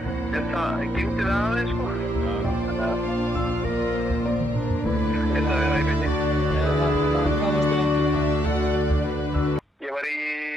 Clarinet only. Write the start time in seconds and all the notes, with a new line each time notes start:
0.05 E4
1.26 F4
1.86 G4
2.44 F4
3.65 A#4
4.55 D4
4.86 E4
6.06 F#4
6.65 G#4
7.26 F#4
8.46 A4
9.36 F#4